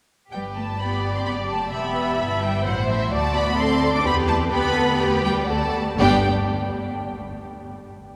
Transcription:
0.32 G1 G3 G4 B4 G5
0.55 A3 A5
0.79 B3 G4 D5 B5
1.15 C4 C6
1.25 F#1 B3 B5
1.49 A3 A5
1.72 E1 B3 G4 E5 B5
1.94 B4
2.18 G1 E4 B4
2.41 G3 E4 G5
2.64 A1 F#3 C5 F#5
2.87 E3 E5
3.11 D2 A3 F#4 D5 A5
3.35 B3 B5
3.57 C4 A4 D5 C6
3.93 D4 D6
4.03 E2 B3 G4 B4 B5
4.28 A3 A5
4.50 D2 B3 G4 B4 B5
4.76 A4
4.99 G4
5.24 G3 G5
5.49 D2 A3 F#4 A4 D5 A5
6.00 G1 G3 B3 D4 G4 D5 G5

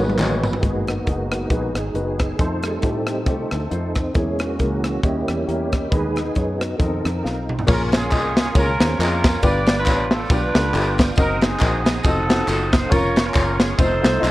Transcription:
Already playing: B2 D#3 F#3 G#3 A#3 B3
0.00 G#1 D#4 F#4 B4
0.10 high tom
0.18 A1 G#3 D#4 F#4 C#5, clap, mid tom, tambourine
0.33 B4
0.44 floor tom, tambourine
0.53 floor tom
0.59 G#1 G#2 G#3 A#3 B3 D#4 F#4 G#4, closed hi-hat
0.63 B2 D#3 F#3 G#3 F#4 B4, kick
0.87 B3 D#4 F#4, cross-stick, closed hi-hat
1.07 F#1 G#3 D#4 F#4 G#4, kick, closed hi-hat
1.32 cross-stick, closed hi-hat
1.50 A#1 G#3 A#3 B3 D#4 F#4 G#4 B4, kick, closed hi-hat
1.75 G#1, cross-stick, closed hi-hat
1.79 G#4
1.94 F#1 G#3 B3 D#4 F#4 G#4 B4, closed hi-hat
2.19 kick, cross-stick, closed hi-hat
2.38 F2 D#3 F3 A3 C4 D#4 F4 A4 C5, kick, closed hi-hat
2.63 G3 A3 D#4, cross-stick, closed hi-hat
2.67 G#4
2.74 C4 D#4 A4
2.82 A2 A3 D#4 F4 G4, kick, closed hi-hat
3.07 G4, cross-stick, closed hi-hat
3.26 C3 G3 A3 C4 D#4 F4 G4, kick, closed hi-hat
3.31 A4
3.51 D2, cross-stick, closed hi-hat
3.70 F2 A3 D#4 F4 C5, closed hi-hat
3.95 kick, cross-stick, closed hi-hat
4.14 E2 C#3 E3 G#3 A#3 C#4 E4 G#4 C#5, kick, closed hi-hat
4.39 A#3 C#4 F#4, cross-stick, closed hi-hat
4.58 C#2 A#3 E4 G#4 A#4, kick, closed hi-hat
4.84 cross-stick, closed hi-hat
5.03 D#2 D#3 G3 A#3 C#4 E4 G4 D#5, kick, closed hi-hat
5.28 E2, cross-stick, closed hi-hat
5.45 E2 A#3 C#4 E4 G4 A#4, closed hi-hat
5.72 kick, cross-stick, closed hi-hat
5.90 D#2 D#3 G#3 B3 D#4 G#4 B4 D#5, kick, closed hi-hat
6.16 cross-stick, closed hi-hat
6.23 B3 D#4 G#4
6.35 F#2 B3 D#4 G#4 C#5, kick, closed hi-hat
6.58 F#4, cross-stick, closed hi-hat
6.77 F2 D#3 F3 C4 D#4 F4 A4 A#4 D#5, kick, closed hi-hat
7.05 F2, cross-stick, closed hi-hat
7.22 B1 C4 F4 A4 F5, snare
7.49 mid tom
7.59 floor tom
7.67 A#1 A#2 A#3 C#4 F4 G#4 A#4 C#5 F5 G#5 C#6, kick, crash, tambourine
7.92 C#4 F4 G#4, snare, ride bell, tambourine
8.11 C2 A#3 C#4 F4 G#4 D#5, kick, clap, ride bell, tambourine
8.37 G#4, snare, ride bell, tambourine
8.55 C#2 A#3 C#4 F4 G#4 A#4 C#5, kick, ride bell, tambourine
8.80 D#2 A#3 C#4 F4 G#4 C5, snare, ride bell, tambourine
8.99 F2 A#3 C#4 F4 G#4 A#4 D#5, clap, ride bell, tambourine
9.24 kick, snare, ride bell, tambourine
9.42 G1 G2 B3 D4 F4 G4 B4 D5 G5 D6, kick, ride bell, tambourine
9.66 snare, ride bell, tambourine
9.78 D4 F4 B4
9.86 A1 B3 D4 F4 G4 C#5, kick, clap, ride bell, tambourine
10.11 A4, snare, ride bell, tambourine
10.30 B1 B3 D4 F4 G4 B4 D5, kick, ride bell, tambourine
10.54 C#2 B3 D4 F4 G4 A4, snare, ride bell, tambourine
10.73 G1 B3 D4 F4 G4 A4, clap, ride bell, tambourine
10.98 kick, snare, ride bell, tambourine
11.16 F#1 C4 D#4 F#4 A#4 C5 D#5 F#5 A#5 D#6, kick, ride bell, tambourine
11.41 C4 D#4 G#4, snare, ride bell, tambourine
11.59 A#1 C4 D#4 F#4 A#4 D#5, kick, clap, ride bell, tambourine
11.85 snare, ride bell, tambourine
12.03 F1 C4 D#4 F4 F#4 A4 D#5 F5 F#5 D#6, kick, ride bell, tambourine
12.29 C4 F4 F#4 A4 F#5, snare, ride bell, tambourine
12.47 F#1 C4 F4 F#4 A4 C5, clap, ride bell, tambourine
12.72 C5, kick, snare, ride bell, tambourine
12.90 F1 C#4 F4 A#4 C#5 C#6, kick, ride bell, tambourine
13.16 snare, ride bell, tambourine
13.25 C#4 F4 A#4
13.34 F#1 C#4 F4 C#5, kick, clap, ride bell, tambourine
13.58 G#4, snare, ride bell, tambourine
13.78 F1 A3 C4 D#4 F4 A4 C5 D#5 C6, kick, ride bell, tambourine
14.01 C2 A3 C4 D#4 F4 C5, snare, ride bell, tambourine
14.20 B1 A3 C4 D#4 F4 D#5
14.24 clap, ride bell, tambourine

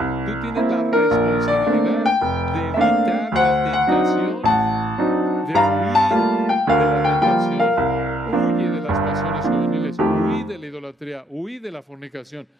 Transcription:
0.00 C2
0.56 A#3 C4 E4
0.93 D4 A#4
1.11 A#1
1.48 D5
1.67 A3 A#3 C4 D4
2.06 G5
2.21 F1
2.74 A3 A#3 C4 D4 E5
2.81 F5
3.32 D2 C5 F#5
3.73 F#5
3.87 F#3 C4 D4 D#4
4.44 A1 F#5 A5
4.98 F#3 C4 D4 D#4
5.54 G2 G3 F5 A#5
5.95 A5
6.11 G3 A3 A#3 F4
6.49 G5
6.67 D2 D3 A#4 F5
7.05 G5
7.22 F3 G3 A#3 F4 G5
7.60 A#4 F5
7.77 C2
8.32 F3 A#3 C4 D4
8.89 G1 G2
9.44 F3 A#3 C4 D4
9.99 F2 D#3 A3 G4

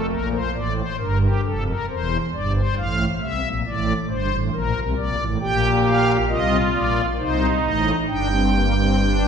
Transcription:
0.09 A#1 A#2 A#4
0.32 C5
0.53 A1 A2 D5
0.76 C5
0.99 G1 G2 A#4
1.22 G4
1.44 F1 F2 A4
1.67 A#4
1.90 E1 E2 C5
2.33 G1 G2 D5
2.55 C5
2.77 A1 A2 F5
3.21 C2 C3 E5
3.44 A#1 A#2
3.66 A1 A2 D5
4.09 G1 G2 C5
4.31 A1 A2
4.53 A#1 A#2 A#4
4.75 C2 C3
4.96 A#1 A#2 D5
5.18 A1 A2
5.41 A#1 A#2 G4 G5
5.84 F5
6.29 C2 C3 F4 D#5
6.73 A#1 A#2 D5
7.18 C2 C3 D#4 C5
7.63 A1 A2 D#5
8.08 G1 G2 D4 G5
8.30 C4
8.53 A#3
8.76 C4
8.99 D4

